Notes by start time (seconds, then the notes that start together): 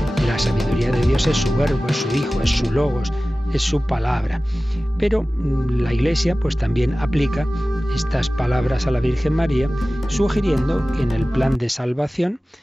Already playing: G3 D4 G4
0.07 high bongo
0.17 G1, snare, closed hi-hat
0.38 D1, closed hi-hat, high bongo, high conga
0.43 closed hi-hat
0.46 closed hi-hat
0.51 low conga
0.60 closed hi-hat, high bongo
0.72 high conga, low conga
0.81 closed hi-hat
0.93 cross-stick, high bongo
1.02 kick, closed hi-hat, high conga
1.15 cross-stick, high bongo
1.24 snare, closed hi-hat
1.37 high conga
1.46 closed hi-hat, high bongo
1.67 G1, cross-stick, closed hi-hat, high bongo, high conga, low conga
1.89 snare, closed hi-hat
2.01 high bongo
2.10 closed hi-hat, high conga
2.14 closed hi-hat
2.17 closed hi-hat
2.23 high bongo
2.31 D1, closed hi-hat
2.43 kick, high conga
2.53 closed hi-hat, high bongo
2.65 closed hi-hat
2.74 A1 A3 E4 G4 A4
6.17 D4
9.60 G1 G3 D4
9.81 high bongo, high conga
10.03 high bongo
10.14 high conga
10.36 high bongo
10.46 C4
10.57 high bongo, high conga
10.67 C4
10.79 low conga
10.88 high bongo, high conga
11.00 low conga
11.10 high bongo
11.22 high conga
11.31 A3
11.43 high bongo
11.52 high conga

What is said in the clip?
la sabiduría de Dios es su verbo, es su hijo, es su logos, es su palabra. Pero mm, la Iglesia pues también aplica estas palabras a la Virgen María, sugiriendo que en el plan de salvación,